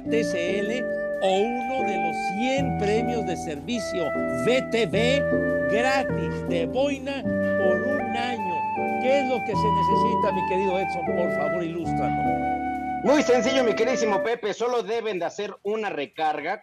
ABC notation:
X:1
M:6/8
L:1/8
Q:3/8=51
K:Gdor
V:1 name="Flute"
d3 g3 | ^f2 z e3 | d3 B z2 | [K:G] d2 g a g2 |
b2 a g e2 | f3 e2 d |]
V:2 name="Grand piano"
B,,, [A,FGd]3 [A,FGd]2 | E,, [=B,EGd]3 [B,EGd]2 | E,, [CFAd]2 E,, [CGcd]2 | [K:G] G,, [A,FBd]3 [A,FBd]2 |
E,, [G,FAd]3 [G,FAd]2 | D,, [CEBd]3 [CEBd]2 |]